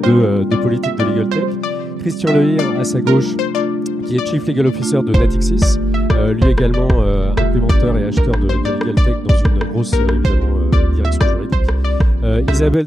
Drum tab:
SD |----------------|----------------|------r--r-r--r-|----r--r---rr--r|
BD |----------------|----------------|o--o--o-o--o----|o--o----o-oo----|

SD |------r--r-r--r-|
BD |o--o--o-o--o----|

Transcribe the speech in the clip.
de, de politique de Legal Tech. Christian Lehir, à sa gauche, qui est Chief Legal Officer de Natixis, euh, lui également euh, implémenteur et acheteur de, Legal Tech dans une grosse euh, évidemment direction juridique. Isabelle